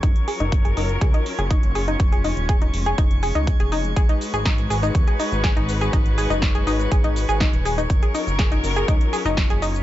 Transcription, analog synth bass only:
\new Staff \with { instrumentName = "Analog synth bass" } { \clef bass \time 4/4 \key gis \dorian \tempo 4 = 122 fis,,16 r8 fis,,8. fis,,8 cis,16 r8 fis,,8 fis,,8. | eis,,8. dis,,8. eis,,8 eis,,8. cis,8 eis,,8. | gis,,16 r8 gis,,8. gis,,8 dis,16 r8 gis,,8 gis,,8. | gis,,8. fis,,8. gis,,8 gis,,8. gis,,8 dis,,8. |
fis,,16 r8 fis,,8. fis,,8 cis,16 r8 fis,,8 fis,,8. | }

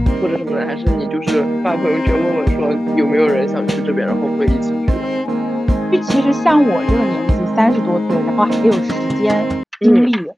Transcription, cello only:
\new Staff \with { instrumentName = "Cello" } { \time 6/8 \key ees \major \tempo 4. = 50 c'8 bes8 aes8 bes8 c'4 | bes4 g4 bes4 | c'8 bes8 aes8 bes8 c'4 | aes4 bes4 c'4 | }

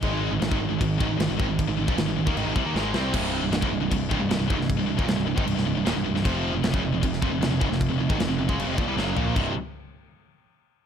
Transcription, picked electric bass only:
\new Staff \with { instrumentName = "Picked electric bass" } { \clef bass \time 4/4 \key c \minor \tempo 4 = 154 aes,,8. aes,,16 aes,,16 aes,,16 aes,,16 aes,,16 aes,,8 aes,,16 aes,,16 aes,,16 aes,,16 aes,,16 aes,,16~ | aes,,16 aes,,16 aes,,16 bes,,16 aes,,16 aes,,16 aes,,16 ees,16 aes,,16 aes,,16 c,16 ees,16 aes,,8 c,8 | c,,8. c,,16 c,,16 des,,16 c,,16 c,,16 c,,8 c,,16 c,,16 c,,16 c,,16 des,,16 c,,16~ | c,,16 c,,16 c,,16 ees,,16 c,,16 c,,16 c,,16 aes,,16 c,,16 c,,16 c,,16 c,,16 ees,,16 c,,16 c,,16 c,,16 |
f,,8. f,,16 f,,16 fis,,16 f,,16 f,,16 f,,8 f,,16 f,,16 f,,16 f,,16 fis,,16 f,,16~ | f,,16 f,,16 f,,16 aes,,16 f,,16 f,,16 f,,16 des,16 fis,,16 f,,16 bes,,16 c,16 fis,,8 bes,,8 | c,,8 r2. r8 | }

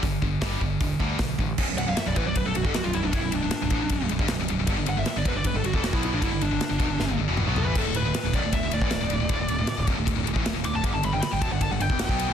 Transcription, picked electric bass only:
\new Staff \with { instrumentName = "Picked electric bass" } { \clef bass \time 4/4 \key b \minor \tempo 4 = 156 g,,8 g,,8 g,,8 g,,8 e,,8 d,8 b,,8 a,,8 | b,,,16 b,,,16 b,,,16 b,,,16 r16 b,,,16 a,,16 b,,,16 b,,,16 b,,,16 b,,,16 g,,16 b,,,16 b,,,16 b,,,16 b,,,16 | b,,,16 b,,,16 b,,,16 b,,,16 r16 b,,,16 a,,16 b,,,16 b,,,16 b,,,16 b,,,16 g,,16 b,,,16 b,,,16 b,,,16 b,,,16 | g,,16 g,,16 g,,16 g,,16 r16 g,,16 e,,16 g,,16 g,,16 g,,16 g,,16 e,,8 b,,8 a,,16 |
g,,16 g,,16 g,,16 g,,16 r16 g,,16 e,,16 g,,16 g,,16 g,,16 g,,16 e,,8 b,,8 a,,16 | d,,16 d,,16 d,,16 d,,16 r16 d,,16 b,,,16 d,,16 d,,16 d,,16 d,,16 a,,16 d,,16 d,,16 d,,16 d,,16 | d,,16 d,,16 d,,16 d,,16 r16 d,,16 b,,,16 d,,16 d,,16 d,,16 d,,16 a,,16 d,,16 d,,16 d,,16 d,,16 | g,,16 g,,16 g,,16 g,,16 r16 g,,16 e,,16 g,,16 g,,16 g,,16 g,,16 e,,8 b,,8 a,,16 | }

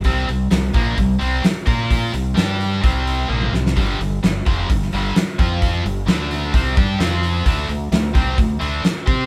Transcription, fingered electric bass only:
\new Staff \with { instrumentName = "Fingered electric bass" } { \clef bass \time 4/4 \key d \mixolydian \tempo 4 = 130 c,8 c,8 c,8 bes,,8 c,8 c,8 r8 bes,8~ | bes,8 c,8 g,4 c,4 bes,,8 c,8 | g,,8 g,,8 g,,8 f,,8 g,,8 g,,8 r8 f,8~ | f,8 g,,8 d,4 c,8 g,8 f,4 |
d,8 d,8 d,8 c,8 d,8 d,8 r8 c8 | }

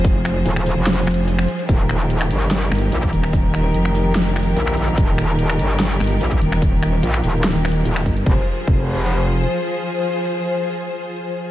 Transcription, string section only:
\new Staff \with { instrumentName = "String section" } { \time 4/4 \key f \minor \tempo 4 = 146 <f f' aes' c''>1 | <ees ees' g' bes'>1~ | <ees ees' g' bes'>1~ | <ees ees' g' bes'>1~ |
<ees ees' g' bes'>1 | <f f' aes' c''>1~ | <f f' aes' c''>1 | }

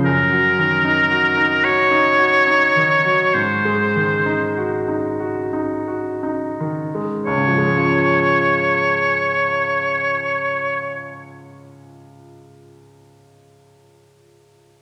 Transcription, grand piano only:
\new Staff \with { instrumentName = "Grand piano" } { \time 12/8 \key des \major \tempo 4. = 32 ges,16 ges16 ees16 ees'16 ges'16 ees'16 ges'16 ees'16 ges'16 ees'16 ees16 ges16 aes,16 aes16 ees16 ees'16 ges'16 ees'16 ges'16 ees'16 ges'16 ees'16 ees16 aes16 | <des, aes, f aes des' f'>1. | }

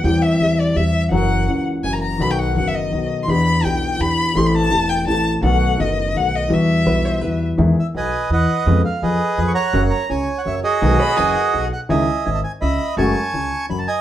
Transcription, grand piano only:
\new Staff \with { instrumentName = "Grand piano" } { \clef bass \time 3/4 \key e \minor \tempo 4 = 167 <e, e g c' g'>4 <e, e g c' g'>4 <e, e g c' g'>4 | <fis, e fis ais cis' fis'>4 <cis, cis e ais cis' fis'>4 <fis, e fis ais cis' fis'>4 | <b,, b, dis fis b fis'>4 <fis,, fis, dis fis b fis'>4 <b,, b, dis fis b fis'>4 | <e, e b d' g'>4 <b,, b, e b d' g'>4 <e, e b d' g'>4 |
<a,, a, e a c' g'>4 <e,, e, e a c' g'>4 <a,, a, e a c' g'>4 | <b,, b, dis a b fis'>4 <fis,, fis, dis a b fis'>4 <b,, b, dis a b fis'>4 | <e, e g b fis'>4 <b,, b, e g b fis'>4 <e, e g b fis'>4 | \key e \major <e, dis e gis b e'>8 r8 <b,, b,>8 r8 <e, e>8 r8 |
<eis, cis eis gis b eis'>8 r8 <eis, eis>8 r8 <eis, eis>8 r8 | <fis, cis fis ais fis'>8 r8 <cis, cis>8 r8 <fis, fis>8 r8 | <b,, b, dis gis b fis'>8 r8 <fis,, fis,>8 r8 <b,, b,>8 r8 | <cis, cis dis gis cis' e'>8 r8 <gis,, gis,>8 r8 <cis, cis>8 r8 |
<fis, cis fis gis a fis'>8 r8 <cis, cis>8 r8 <fis, fis>8 r8 | }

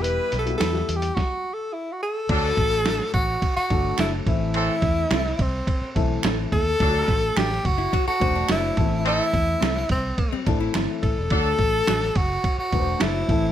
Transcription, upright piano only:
\new Staff \with { instrumentName = "Upright piano" } { \time 4/4 \key d \mixolydian \tempo 4 = 106 <g b e' g'>8 r16 <g b e' fis'>8 <g b e' g'>8. r2 | <fis a d' fis' a'>4. r4 <fis a d' fis' a'>4 <e a c' e' a'>8~ | <e a c' e' a'>4 r4. <e a c' e' a'>4~ <e a c' e' a'>16 r16 | <fis a d' f' fis' a'>4. r4 <fis a d' fis' c''>4 <e a b c' e' a'>8~ |
<e a b c' e' a'>4 r4. <e a c' e' a'>4~ <e a c' e' a'>16 r16 | <fis a d' fis' a'>4. r4 <fis a d' fis' b' c''>4 <e a c' e' a'>8 | }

